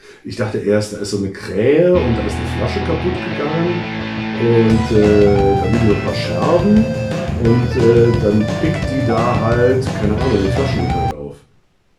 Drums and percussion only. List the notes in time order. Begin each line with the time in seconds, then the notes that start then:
4.70 kick, crash
4.87 open hi-hat
5.04 snare, open hi-hat
5.22 kick, open hi-hat
5.39 kick, open hi-hat
5.57 open hi-hat
5.73 snare, open hi-hat
5.90 kick, open hi-hat
6.08 open hi-hat
6.24 open hi-hat
6.42 snare, open hi-hat
6.59 kick, open hi-hat
6.77 kick, open hi-hat
6.94 open hi-hat
7.11 snare, open hi-hat
7.28 kick, open hi-hat
7.45 kick, open hi-hat
7.62 open hi-hat
7.79 snare, open hi-hat
7.97 kick, open hi-hat
8.14 kick, open hi-hat
8.31 open hi-hat
8.48 snare, open hi-hat
8.65 kick, open hi-hat
8.82 kick, open hi-hat
9.00 open hi-hat
9.17 snare, open hi-hat
9.35 kick, open hi-hat
9.52 kick, open hi-hat
9.70 open hi-hat
9.86 snare, open hi-hat
10.03 kick, open hi-hat
10.21 kick, crash
10.39 open hi-hat
10.56 snare, open hi-hat
10.73 kick, open hi-hat
10.90 kick, open hi-hat